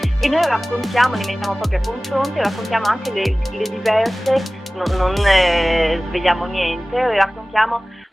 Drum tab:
CC |----------------|----------------|----------------|---x------------|
HH |x-x-x-x-x-x-x-x-|x-x-x-x-x-x-x-x-|x-x-x-x-x-x-x-x-|----------------|
SD |--------o--o----|--------o-------|--------o--o----|o---------------|
BD |o---------------|o---------------|o---------------|o--o------------|

CC |----------------|
HH |----------------|
SD |----------------|
BD |----------------|